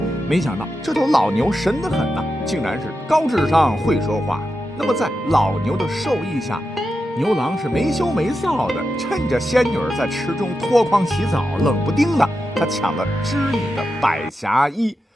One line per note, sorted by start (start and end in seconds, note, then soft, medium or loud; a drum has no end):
0.00 1.39 A#1 medium
0.00 3.82 C#3 medium
0.00 1.82 G#3 medium
0.00 1.90 G#3 medium
0.00 3.82 A#3 soft
0.00 1.82 C#4 medium
0.00 0.91 F4 medium
0.00 1.90 F4 medium
0.00 1.83 A#4 medium
0.96 1.93 A#4 medium
1.42 1.88 A#1 medium
1.90 2.84 D#2 medium
1.90 3.32 A#2 soft
1.90 3.83 D#3 soft
1.90 2.37 G3 medium
1.90 2.37 D#4 medium
1.90 3.84 D#4 medium
1.90 3.34 G4 medium
1.90 2.37 C#5 medium
2.39 3.31 G3 medium
2.39 3.31 D#4 soft
2.39 3.31 C#5 medium
3.36 3.82 G1 medium
3.36 3.82 A#3 medium
3.36 3.83 D#4 medium
3.36 3.83 F4 medium
3.36 4.83 G#4 medium
3.84 5.26 G#1 medium
3.84 5.26 G#2 soft
3.84 7.69 A#2 medium
3.84 5.26 D#3 soft
3.84 7.68 D#3 medium
3.84 4.77 G#3 medium
3.84 7.68 G#3 soft
3.84 4.76 D#4 soft
3.84 14.29 D#4 medium
3.84 4.77 A#4 medium
4.81 6.65 G#3 medium
4.81 6.66 D#4 medium
4.81 4.89 A4 medium
4.81 5.80 C5 medium
4.89 6.69 A#4 medium
5.30 7.19 G#1 medium
5.80 6.02 A#4 medium
6.05 6.77 G#4 medium
6.77 7.24 A#4 medium
7.25 8.69 G4 medium
7.72 9.14 D#2 medium
7.72 9.13 A#2 soft
7.72 11.56 C#3 medium
7.72 11.55 D#3 medium
7.72 8.64 G3 medium
7.72 11.55 A#3 soft
7.72 8.64 D#4 medium
7.72 8.64 C#5 medium
8.68 10.53 A#3 medium
8.68 10.53 C#4 medium
8.68 10.53 D#4 medium
8.68 9.65 C5 medium
9.17 11.07 D#2 medium
9.65 9.90 A#4 medium
9.90 10.63 G#4 medium
10.63 11.10 A#4 medium
11.10 11.56 G1 medium
11.10 12.56 G#4 medium
11.58 13.00 G#1 medium
11.58 13.00 G#2 soft
11.58 14.29 A#2 medium
11.58 13.00 D#3 medium
11.58 14.29 D#3 medium
11.58 12.51 G#3 medium
11.58 13.51 G#3 medium
11.58 12.51 D#4 medium
11.58 12.51 A#4 medium
11.58 noise sweep medium
12.55 14.29 G#3 medium
12.55 14.29 D#4 medium
12.55 14.29 A#4 medium
12.55 13.53 C5 medium
13.05 14.29 G#1 medium
13.52 14.29 G#3 medium
13.52 13.77 A#4 medium
13.78 14.29 G#4 medium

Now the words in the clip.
没想到这头老牛神得很呐，竟然是高智商会说话。那么在老牛的授意下，牛郎是没羞没臊的，趁着仙女在池中脱光洗澡，冷不丁的。他抢了织女的百霞衣，